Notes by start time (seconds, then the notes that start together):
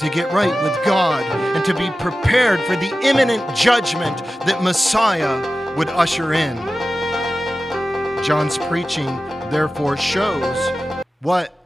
Already playing: F3 C4 A#4
0.19 F3 C4 C5
0.30 F3 C4, frame drum
0.41 F3 C4 D5, frame drum
0.64 F3 C4
0.76 F3 C4 C5, frame drum
0.86 F3 C4, frame drum
1.08 F3 C4 A#4, frame drum
1.20 F3 C4
1.30 G3 D4 G4, frame drum
1.54 G3 D4
1.66 G3 D4, frame drum
1.75 G3 D4 F4, frame drum
2.00 G3 D4
2.11 G3 D4, frame drum
2.22 G3 D4 A#4, frame drum
2.46 G3 D4
2.58 G3 D4, frame drum
2.69 G3 D4, frame drum
2.91 G3 D4 G4, frame drum
3.03 G3 D4
3.13 F3 C4 F4, frame drum
3.37 F3 C4
3.48 F3 C4, frame drum
3.60 F3 C4, frame drum
3.83 F3 C4
3.94 F3 C4, frame drum
4.04 F3 C4, frame drum
4.28 F3 C4
4.40 F3 C4, frame drum
4.50 F3 C4, frame drum
4.74 F3 C4
4.86 F3 C4
4.97 F1 F3 C4
5.20 F3 C4 G4
5.32 F3 C4
5.43 F3 C4
5.67 F3 C4
5.77 F3 C4
5.87 F3 C4 F4
5.97 G4
6.05 F4
6.11 F3 C4 G4
6.18 F3 F4
6.23 C4
6.29 G4
6.34 F3 C4 F4
6.56 F3 C4 A#4
6.67 F3 C4
6.80 F3 C4
7.02 F3 C4
7.13 F3 C4
7.24 F3 C4
7.46 F3 C4
7.60 F3 C4
7.70 F3 C4 G4
7.94 F3 C4
8.05 F3 C4
8.17 F3 C4
8.39 F3 C4
8.50 F3 C4
8.60 F1 F3 C4 F4
8.70 G4
8.76 F4
8.83 F3 C4 G4
8.93 F3 C4 F4
9.00 G4
9.07 F3 C4 F4
9.17 G4
9.28 F3 C4 F4
9.41 F3 C4
9.53 F3 C4
9.76 F3 C4
9.86 F3 C4
9.98 F3 C4
10.09 A#4
10.21 F3 C4
10.32 F3 C4
10.41 F3 C4 C5
10.53 C5
10.67 F3 C4
10.74 F3 A#4
10.79 C4 C5
10.90 F3 C4
10.96 C5